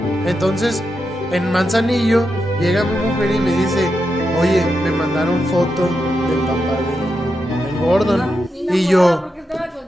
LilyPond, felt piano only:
\new Staff \with { instrumentName = "Felt piano" } { \time 3/4 \key c \major \tempo 4 = 64 g,16 d16 g16 g'16 b'16 g'16 b'16 g'16 b'16 g'16 g16 d16 | f,16 c16 c'16 a'16 c''16 a'16 c''16 a'16 c''16 a'16 c'16 c16 | e,16 e16 c'16 g'16 c''16 g'16 c''16 g'16 b,,16 fis,16 dis'16 fis'16 | }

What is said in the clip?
Entonces, en Manzanillo, llega mi mujer y me dice, oye, me mandaron foto del papá del, del Gordon. Ay, y yo,